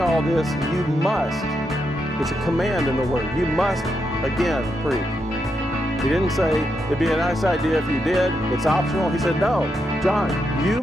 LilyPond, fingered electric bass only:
\new Staff \with { instrumentName = "Fingered electric bass" } { \clef bass \time 4/4 \key a \major \tempo 4 = 111 d,8 d,8 d,8 d8 d,8 d,8 d,8 d,8 | e,,8 e,,8 e,,8 e,,8 e,,8 e,,8 e,,8 gis,,8 | a,,8 a,,8 a,,8 a,,8 a,,8 a,,8 g,,4 | a,,8 a,,8 a,,8 a,,8 a,,4 a,,8 a,,8 |
d,8 d,8 d,8 d,8 d,8 d,8 b,,4 | }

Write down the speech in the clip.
all this, you must, it's a command in the word, you must again preach. He didn't say, it'd be a nice idea if you did, it's optional. He said, no, John, you